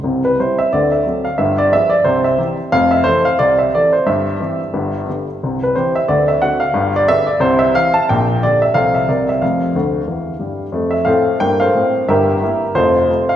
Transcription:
X:1
M:4/4
L:1/8
Q:"Swing" 1/4=179
K:C
V:1 name="Grand piano"
z B c e d e2 f | e d e d c e2 z | f e c f d e d c | e6 z2 |
z B c e d e ^f =f- | f d e d c e f a | [K:F] g2 d e f e d e | f6- f z |
z e [Acf]2 g [Acf]3 | [GBe]4 [FAc]3 f |]
V:2 name="Grand piano" clef=bass
[C,,C,]2 [G,CE]2 [D,,D,]2 [^F,CA]2 | [G,,,G,,]2 [F,B,_A]2 [C,,C,]2 [E,CG]2 | [F,,,F,,]2 [E,CA]2 [C,,C,]2 [E,CA]2 | [G,,,G,,]2 [E,CG]2 [G,,,G,,]2 [D,B,G]2 |
[C,,C,]2 [E,CG]2 [D,,D,]2 [D,C^F]2 | [G,,,G,,]2 [D,B,_A]2 [C,,C,]2 [E,CG]2 | [K:F] [B,,,B,,]2 [D,DG]2 [C,,C,F,CA]2 [C,,C,G,CB]2 | [F,,,F,,]2 [D,,D,]2 [E,,E,]2 [G,,G,]2 |
[F,,A,]2 [A,,C]2 [G,,B,]2 [A,,C]2 | [G,,,G,,]2 [B,E]2 [F,,,F,,]2 [A,CF]2 |]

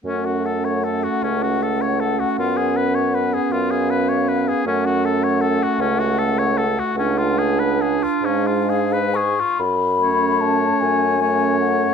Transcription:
X:1
M:6/8
L:1/16
Q:3/8=51
K:F#m
V:1 name="Flute"
f12- | f6 ^e6 | f12- | f4 z2 ^e4 c'2 |
b4 a2 g4 f2 |]
V:2 name="Oboe"
C F A c A F C F A c A F | ^E G B c B G E G B c B G | C F A c A F C F A c A F | C ^E G B G E C E G B G E |
z2 c6 c4 |]
V:3 name="Clarinet"
C12- | C12 | C8- C2 z2 | D8- D2 z2 |
z2 C6 C4 |]
V:4 name="French horn"
A,12 | B,12 | A,12- | A,4 z2 G,4 z2 |
z2 A,6 A,4 |]
V:5 name="Bassoon" clef=bass
F,,6 C,,6 | F,,6 F,,6 | F,,6 C,,6 | C,,6 G,,6 |
F,,6 F,,6 |]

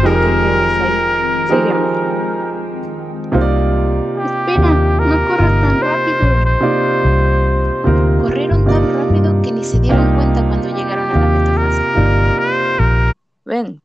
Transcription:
X:1
M:4/4
L:1/16
Q:"Swing 16ths" 1/4=73
K:Cm
V:1 name="Muted trumpet"
B12 z4 | z4 G4 B4 c3 c- | c6- c z8 z | z4 G4 B4 c2 B2 |]
V:2 name="Grand piano"
[F,EGAB]6 z [F,EGAc]6 z3 | [C,B,EFcd]4- [C,B,EFcd] z [C,B,DEFG]3 z [C,B,EFe]4- [C,B,EFe] z | [C,B,EFd]4- [C,B,EFd] z [C,B,EFB]3 z [C,B,DEFd]4- [C,B,DEFd] z | [C,B,DEFG]4- [C,B,DEFG] z [C,B,EFf]3 z [C,B,EFd]4- [C,B,EFd] z |]
V:3 name="Analog synth pad"
[E,A,Cg]16 | z16 | z16 | z16 |]
V:4 name="Fingered electric bass" clef=bass
F,,,6- F,,, z8 z | C,,4 z2 E,,4 G,,,2 z2 B,,,2 | z2 C,,4 D,,2 z G,,,2 z G,,2 z B,,, | C,,4 z2 E,,4 G,,,2 z2 B,,,2 |]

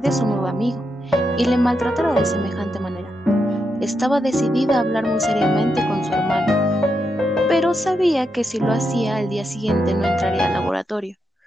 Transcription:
X:1
M:6/8
L:1/16
Q:3/8=56
K:Db
V:1 name="Upright piano"
z6 d2 _c2 B A | d4 z8 | z2 d2 e f g2 a2 g f | e2 d2 c c6- c- |
c3 z4 z f g a2 |]
V:2 name="Upright piano" clef=bass
[D,F,C]6 [F,,F,_C]6 | [G,,F,B,]2 z4 [B,,A,=D]6 | [E,G,D]6 [E,G,D]2 z4 | [A,,E,C]2 z8 z2 |
[D,F,C]2 z4 [F,,F,_C]6 |]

